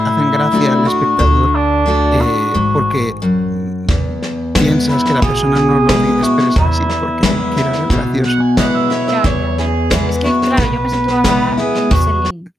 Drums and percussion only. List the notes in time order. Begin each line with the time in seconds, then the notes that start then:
3.88 kick, snare
4.22 snare
4.55 kick, snare, hi-hat pedal
4.89 snare
5.05 snare
5.22 kick, snare
5.55 snare
5.89 kick, snare, hi-hat pedal
6.22 snare
6.39 snare
6.56 kick, snare
6.89 snare
7.23 kick, snare, hi-hat pedal
7.56 snare
7.73 snare
7.90 kick, snare
8.23 snare
8.57 kick, snare, hi-hat pedal
8.91 snare
9.08 snare
9.24 kick, snare
9.58 snare
9.91 kick, snare, hi-hat pedal
10.25 snare
10.42 snare
10.58 kick, snare
10.92 snare
11.08 snare
11.24 kick, snare, hi-hat pedal
11.58 snare
11.75 snare
11.91 kick, snare
12.25 snare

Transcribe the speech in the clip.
hacen gracia al espectador eh, porque mm, piensas que la persona no lo expresa así porque quiera ser gracioso. Ya, ya, ya. Es que, claro, yo me situaba en Selin.